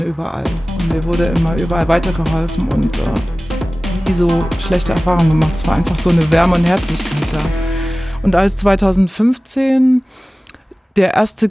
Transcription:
0.45 0.50 E3 medium
0.45 kick loud
0.45 snare soft
0.45 closed hi-hat medium
0.57 closed hi-hat medium
0.68 0.79 E1 loud
0.68 0.72 G3 loud
0.68 open hi-hat loud
0.80 0.90 E1 medium
0.80 snare soft
0.80 closed hi-hat medium
0.90 0.97 E3 medium
0.90 kick loud
0.90 closed hi-hat medium
1.02 closed hi-hat medium
1.13 1.24 E1 loud
1.13 1.17 C4 medium
1.13 snare soft
1.13 open hi-hat loud
1.25 1.35 E1 medium
1.25 1.29 E3 medium
1.25 closed hi-hat medium
1.36 kick loud
1.36 snare medium
1.36 closed hi-hat medium
1.47 1.51 G3 loud
1.47 closed hi-hat medium
1.58 1.69 E1 loud
1.58 open hi-hat loud
1.70 1.81 E1 medium
1.70 1.76 E3 medium
1.70 closed hi-hat medium
1.81 kick loud
1.81 closed hi-hat medium
1.92 1.96 C4 medium
1.92 closed hi-hat medium
2.03 2.14 E1 loud
2.03 2.08 E3 medium
2.03 snare medium
2.03 open hi-hat loud
2.15 2.26 E1 medium
2.15 closed hi-hat medium
2.26 2.30 G3 loud
2.26 kick loud
2.26 snare medium
2.26 closed hi-hat medium
2.38 closed hi-hat medium
2.48 2.59 E1 medium
2.48 2.55 E3 medium
2.48 open hi-hat loud
2.60 2.71 E1 medium
2.60 closed hi-hat medium
2.71 2.75 C4 medium
2.71 kick loud
2.71 closed hi-hat medium
2.83 2.87 E3 medium
2.83 closed hi-hat medium
2.93 3.05 E1 loud
2.93 snare medium
2.93 open hi-hat loud
3.05 3.16 E1 medium
3.05 3.09 G3 loud
3.05 closed hi-hat medium
3.16 kick loud
3.16 snare medium
3.16 closed hi-hat medium
3.28 3.34 E3 medium
3.28 closed hi-hat medium
3.39 3.50 E1 medium
3.39 open hi-hat loud
3.50 3.61 E1 medium
3.50 3.54 C4 medium
3.50 snare medium
3.50 closed hi-hat medium
3.61 3.65 E3 medium
3.61 kick loud
3.61 closed hi-hat medium
3.73 closed hi-hat medium
3.84 3.95 E1 loud
3.84 3.88 G3 loud
3.84 snare medium
3.84 open hi-hat loud
3.95 4.06 E1 medium
3.95 closed hi-hat medium
4.06 4.13 E3 medium
4.06 kick loud
4.06 snare medium
4.06 closed hi-hat medium
4.18 closed hi-hat medium
4.29 4.40 E1 loud
4.29 4.33 C4 medium
4.29 snare medium
4.29 open hi-hat loud
4.40 4.51 E1 medium
4.40 4.45 E3 medium
4.40 closed hi-hat medium
4.51 kick loud
4.51 snare medium
4.51 closed hi-hat medium
4.63 4.67 G3 medium
4.63 closed hi-hat medium
4.74 4.85 E1 loud
4.74 snare medium
4.74 open hi-hat loud
4.85 4.96 E1 medium
4.85 4.92 E3 medium
4.85 closed hi-hat medium
4.96 kick loud
4.96 snare medium
4.96 closed hi-hat medium
5.08 5.12 C4 medium
5.08 closed hi-hat medium
5.19 5.30 E1 loud
5.19 5.23 E3 medium
5.19 snare medium
5.19 open hi-hat loud
5.31 5.41 E1 medium
5.31 closed hi-hat medium
5.41 5.46 G3 loud
5.41 kick loud
5.41 snare medium
5.41 closed hi-hat medium
5.53 closed hi-hat medium
5.64 5.75 E1 loud
5.64 5.71 E3 medium
5.64 snare medium
5.64 open hi-hat loud
5.76 5.87 E1 medium
5.76 closed hi-hat medium
5.87 kick loud
5.87 snare medium
5.87 closed hi-hat medium
5.98 snare medium
5.98 closed hi-hat medium
6.09 snare loud
6.09 open hi-hat loud
6.21 snare medium
6.21 closed hi-hat medium
6.32 kick loud
6.32 snare loud
6.32 closed hi-hat medium
6.44 snare medium
6.44 closed hi-hat medium
6.55 snare medium
6.55 open hi-hat medium
6.66 snare medium
6.66 closed hi-hat medium
6.77 kick loud
6.77 snare loud
6.77 closed hi-hat medium
6.83 snare medium
6.89 snare medium
6.89 closed hi-hat medium
6.94 snare medium
7.00 snare loud
7.00 open hi-hat loud
7.05 snare medium
7.11 snare medium
7.11 closed hi-hat medium
7.17 snare medium
7.22 kick loud
7.22 snare loud
7.22 closed hi-hat medium
7.28 snare medium
7.34 snare medium
7.34 closed hi-hat medium
7.39 snare loud
7.45 8.99 E1 loud
7.45 7.87 E3 medium
7.45 kick loud
7.45 crash medium

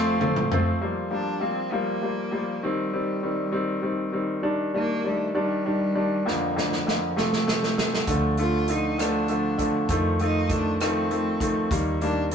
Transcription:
0.00 0.77 F1 medium
0.00 0.22 F2 medium
0.00 0.22 C3 medium
0.00 0.17 F3 medium
0.00 0.19 F3 medium
0.00 0.17 A3 medium
0.00 0.21 A3 medium
0.00 0.17 C4 medium
0.00 0.21 C4 medium
0.00 0.21 F4 medium
0.00 0.77 F4 medium
0.00 0.79 C5 medium
0.00 0.79 A5 medium
0.00 0.79 C6 medium
0.20 0.46 F3 medium
0.20 0.51 F3 medium
0.20 0.47 A3 medium
0.20 0.52 A3 medium
0.20 0.47 C4 medium
0.20 0.51 C4 medium
0.20 0.49 F4 medium
0.20 high tom medium
0.36 mid tom medium
0.50 0.77 F3 medium
0.50 0.82 F3 soft
0.50 0.77 A3 medium
0.50 0.82 A3 medium
0.50 0.82 C4 medium
0.50 0.78 C4 medium
0.50 0.81 F4 medium
0.50 mid tom medium
0.81 1.07 F3 medium
0.81 1.07 G3 medium
0.81 1.07 A#3 medium
1.11 1.37 F3 medium
1.11 1.37 G3 soft
1.11 1.37 A#3 medium
1.11 1.43 D4 medium
1.40 1.67 F3 soft
1.40 1.67 G3 soft
1.40 1.67 A#3 medium
1.40 1.73 C4 medium
1.72 1.98 F3 medium
1.72 1.98 G3 medium
1.72 2.64 A#3 medium
1.72 1.98 A#3 medium
2.02 2.28 F3 soft
2.02 2.28 G3 soft
2.02 2.28 A#3 medium
2.31 2.58 F3 medium
2.31 2.58 G3 soft
2.31 2.58 A#3 medium
2.63 2.89 D#3 medium
2.63 4.14 G3 medium
2.63 2.89 G3 medium
2.63 2.89 C4 medium
2.93 3.19 D#3 medium
2.93 3.19 G3 medium
2.93 3.19 C4 medium
3.23 3.49 D#3 medium
3.23 3.49 G3 soft
3.23 3.49 C4 medium
3.52 3.78 D#3 medium
3.52 3.79 G3 medium
3.52 3.79 C4 medium
3.82 4.09 D#3 medium
3.82 4.09 G3 medium
3.82 4.09 C4 medium
4.12 4.39 D#3 medium
4.12 4.39 G3 soft
4.12 4.39 C4 medium
4.43 4.69 D#3 medium
4.43 4.69 G3 medium
4.43 4.69 D4 medium
4.74 5.00 D#3 medium
4.74 5.00 G3 medium
4.74 5.10 A#3 medium
4.74 5.00 D4 medium
5.04 5.30 D#3 medium
5.04 5.30 G3 soft
5.04 5.31 D4 medium
5.08 5.37 A3 medium
5.34 5.61 D#3 medium
5.34 5.61 G3 medium
5.34 5.61 D4 medium
5.40 6.31 G3 medium
5.66 5.91 D#3 medium
5.66 5.91 G3 soft
5.66 5.91 D4 medium
5.95 6.21 D#3 medium
5.95 6.21 G3 medium
5.95 6.21 D4 medium
6.25 6.51 F2 medium
6.25 6.51 D3 medium
6.25 6.52 F3 medium
6.25 6.52 A#3 medium
6.25 snare soft
6.30 7.79 F3 medium
6.56 6.82 F2 medium
6.56 6.82 D3 medium
6.56 6.82 F3 medium
6.56 6.82 A#3 medium
6.56 snare medium
6.72 snare soft
6.87 7.12 F2 medium
6.87 7.12 D3 soft
6.87 7.12 F3 soft
6.87 7.13 A#3 medium
6.87 snare medium
7.16 7.43 C3 medium
7.16 7.42 F3 medium
7.16 7.43 A3 medium
7.16 snare medium
7.33 snare medium
7.47 7.73 C3 medium
7.47 7.73 F3 soft
7.47 7.73 A3 medium
7.47 snare medium
7.63 snare medium
7.78 8.03 C3 medium
7.78 8.03 F3 soft
7.78 8.04 A3 medium
7.78 snare medium
7.94 snare medium
8.07 9.85 D2 medium
8.07 8.33 D3 medium
8.07 8.34 F3 medium
8.07 8.34 A3 medium
8.07 kick medium
8.07 closed hi-hat medium
8.38 8.64 D3 medium
8.38 8.64 F3 medium
8.38 8.64 A3 medium
8.38 8.72 F4 medium
8.38 closed hi-hat soft
8.68 8.94 D3 medium
8.68 8.94 F3 soft
8.68 8.94 A3 medium
8.68 9.03 D#4 medium
8.68 closed hi-hat medium
8.98 9.24 D3 medium
8.98 9.25 F3 medium
8.98 9.25 A3 medium
8.98 9.91 D4 medium
8.98 cross-stick medium
8.98 closed hi-hat medium
9.28 9.55 D3 medium
9.28 9.55 F3 medium
9.28 9.55 A3 medium
9.28 closed hi-hat soft
9.58 9.84 D3 medium
9.58 9.85 F3 medium
9.58 9.85 A3 medium
9.58 kick medium
9.58 closed hi-hat medium
9.89 11.67 F2 medium
9.89 10.15 D#3 medium
9.89 10.16 F3 medium
9.89 10.16 A3 medium
9.89 kick medium
9.89 closed hi-hat medium
10.19 10.46 D#3 medium
10.19 10.46 F3 medium
10.19 10.46 A3 medium
10.19 10.52 D#4 medium
10.19 closed hi-hat soft
10.49 10.76 D#3 medium
10.49 10.76 F3 soft
10.49 10.76 A3 medium
10.49 10.81 D4 medium
10.49 kick medium
10.49 closed hi-hat medium
10.81 11.06 D#3 medium
10.81 11.07 F3 medium
10.81 11.07 A3 medium
10.81 11.68 C4 medium
10.81 cross-stick medium
10.81 closed hi-hat medium
11.11 11.37 D#3 medium
11.11 11.37 F3 medium
11.11 11.37 A3 medium
11.11 closed hi-hat soft
11.40 11.67 D#3 medium
11.40 11.67 F3 medium
11.40 11.67 A3 medium
11.40 kick medium
11.40 closed hi-hat medium
11.71 12.34 D#2 medium
11.71 11.97 D#3 medium
11.71 11.97 G3 medium
11.71 11.97 A#3 medium
11.71 kick medium
11.71 closed hi-hat medium
12.01 12.27 D#3 medium
12.01 12.28 G3 medium
12.01 12.28 A#3 medium
12.01 12.30 D4 medium
12.01 closed hi-hat soft

